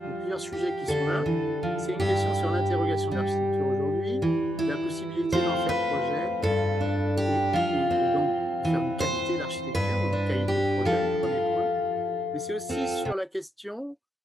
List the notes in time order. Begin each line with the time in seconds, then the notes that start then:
Already playing: F3 G3 G4
0.53 G4
0.88 D3 A4
1.26 E3
1.63 F3
2.00 G2 G4
3.11 G3
4.22 E3
4.59 E4
5.32 F3 A3 C4 F4 C5
5.69 B4
6.42 G2 A4
6.81 D4
7.17 G4
7.53 F3 F4
7.91 C4
8.65 E3
9.00 C5
9.75 G2 B4
10.13 D4
10.48 G4
10.85 F3 A4
11.23 F4
12.69 C4 F4 A4
13.05 C3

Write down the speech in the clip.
plusieurs sujets qui sont là. C'est une question sur l'interrogation de l'architecture aujourd'hui, la possibilité d'en faire projet et, donc de faire une qualité d'architecture ou une qualité de projet, premier point. Mais c'est aussi sur la question